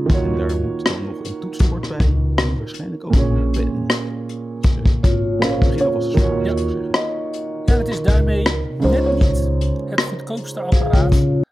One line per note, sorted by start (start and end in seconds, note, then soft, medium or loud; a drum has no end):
0.00 0.12 C#3 medium
0.00 0.12 G#3 soft
0.00 0.10 D#4 medium
0.00 0.10 F4 medium
0.00 0.11 C#5 medium
0.06 0.62 D#2 medium
0.06 3.08 D#3 medium
0.06 3.08 A#3 medium
0.06 3.10 F4 medium
0.06 kick loud
0.06 closed hi-hat medium
0.12 3.11 F#4 medium
0.12 3.12 C#5 medium
0.49 closed hi-hat medium
0.86 cross-stick loud
0.86 closed hi-hat medium
1.25 closed hi-hat medium
1.59 kick medium
1.59 closed hi-hat medium
1.83 cross-stick soft
2.00 2.52 C#2 medium
2.00 kick medium
2.00 closed hi-hat medium
2.38 cross-stick loud
2.38 closed hi-hat medium
2.74 closed hi-hat medium
3.10 3.66 A#1 medium
3.10 5.36 A#2 medium
3.10 5.37 A#3 medium
3.10 5.38 C#4 medium
3.10 kick loud
3.10 closed hi-hat medium
3.16 5.39 G#4 medium
3.16 5.40 C#5 medium
3.54 closed hi-hat medium
3.90 cross-stick loud
3.90 closed hi-hat medium
4.29 closed hi-hat medium
4.63 kick medium
4.63 closed hi-hat medium
4.86 kick medium
5.03 5.56 G#1 medium
5.03 5.40 F4 medium
5.03 5.39 C#5 medium
5.03 kick medium
5.03 closed hi-hat medium
5.39 6.16 A#2 soft
5.39 6.14 A#3 soft
5.39 6.17 C#4 soft
5.39 5.62 G#4 medium
5.39 6.18 G#4 soft
5.39 5.61 F5 medium
5.39 cross-stick loud
5.39 closed hi-hat medium
5.43 5.49 C5 soft
5.50 6.21 C#5 soft
5.62 6.15 F4 medium
5.62 6.14 C#5 medium
5.62 kick medium
5.78 6.97 C#5 medium
5.78 closed hi-hat medium
6.14 6.70 D#2 loud
6.14 8.78 D#3 medium
6.14 8.78 A#3 medium
6.14 kick loud
6.14 closed hi-hat medium
6.18 8.80 F4 medium
6.18 8.81 F#4 medium
6.18 8.82 C#5 medium
6.57 closed hi-hat medium
6.94 7.72 D#5 loud
6.94 cross-stick loud
6.94 closed hi-hat medium
7.33 closed hi-hat medium
7.67 8.87 A#4 medium
7.67 kick medium
7.67 closed hi-hat medium
7.92 cross-stick soft
8.08 8.60 C#2 medium
8.08 kick medium
8.08 closed hi-hat medium
8.46 cross-stick loud
8.46 closed hi-hat medium
8.80 9.69 C#2 medium
8.80 11.43 C#3 medium
8.80 11.44 G#3 medium
8.80 open hi-hat soft
8.84 11.44 D#4 soft
8.84 11.44 F4 medium
8.84 9.05 C5 medium
8.88 8.93 A#4 medium
8.94 11.44 C#5 medium
9.06 9.77 C#5 medium
9.21 kick medium
9.21 closed hi-hat medium
9.61 closed hi-hat medium
9.98 cross-stick loud
9.98 closed hi-hat medium
10.37 closed hi-hat medium
10.56 10.72 C5 medium
10.72 10.93 G#4 medium
10.72 10.93 F5 medium
10.72 kick medium
10.72 closed hi-hat medium
10.93 11.09 C#2 medium
10.93 11.44 F4 medium
10.93 11.44 C#5 medium
10.93 kick medium
11.12 11.44 C#3 medium
11.12 kick medium
11.12 closed hi-hat medium